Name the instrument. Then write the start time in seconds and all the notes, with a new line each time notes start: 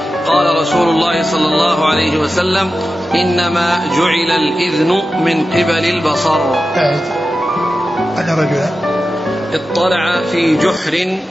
grand piano
Already playing: G2 D3 D4 G4 D5 E5 F#5 G5
0.13 C#5
0.32 D3 D5
0.71 D2 F#5
1.11 F#3 E5
1.52 D4 A4 D5
1.92 F#1
2.32 F#3
2.72 E4 A#4
3.11 G1 G5
3.51 F#3
3.71 A5
3.90 B4 B5
4.30 F#4 A5
4.73 B4
4.92 G5
5.12 F#3 F#5
5.52 G#1 E5
5.94 F3
6.14 D5
6.34 B4 E5
6.54 G#5
6.74 F4 F5
7.11 G#5
7.16 B4
7.24 A5
7.33 B5
7.42 C#6
7.48 D6
7.56 F3 B5
7.63 C#6
7.70 B5
7.79 A5
7.87 G#5
7.97 A1 F#5
8.40 F#3 E5
8.83 D4 A4 D5
9.25 A1 C#5
9.70 G3 B4
10.14 B3 A4 C#5
10.55 D2 F#3 A3 A4
10.59 D5